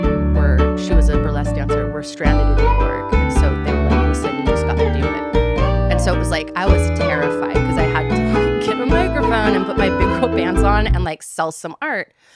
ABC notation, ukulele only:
X:1
M:4/4
L:1/8
Q:"Swing" 1/4=108
K:D
V:1 name="Ukulele"
[DFAd] [DFd] [DFAd] [DFd] [DFAd] [DFd] [DFAd]2 | [K:G] [DEGB] [DEB] [DEGB] [DEB] [DEGB] [DEB] [DEGB]2 | [_EG_Bd] [EGd] [EGBd] [EGd] [EGBd] [EGd] [EGBd]2 | [DE^GB] [DEB] [DEGB] [DEB] [DEGB] [DEB] [DEGB]2 |
[CEGA] [CEA] [CEGA] [CEA] [CEGA] [CEA] [CEGA]2 |]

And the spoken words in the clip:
were she was a burlesque dancer were stranded in New York, and so they were like, "Listen, you just got to do it." And so it was like I was terrified because I had to like get a microphone and put my big girl pants on and like sell some art.